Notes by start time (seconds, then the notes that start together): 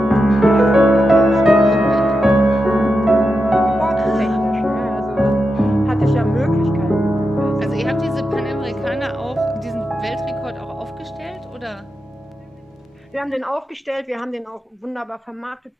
Already playing: C#2 A3 C#4 F#4 A4 B4 C#5
0.10 C#2
0.42 G#3 E4 A4
0.59 B4
0.74 C#4 E4 C#5
1.09 C#4 E4 E5
1.46 G#3 E4 D#5
1.85 C#4 E4
2.23 C#2 C#5
2.65 A3 F#4
3.07 C#4 F#4 E5
3.52 C#4 F#4 F#5
4.05 A3 F#4
4.63 C#4 F#4
5.17 C#2 C#5
5.59 G#2
6.01 C#3
6.46 E3
6.90 G#3
7.37 C#4
7.84 E4
8.32 G#4
8.83 C#5
9.36 E5
9.91 G#5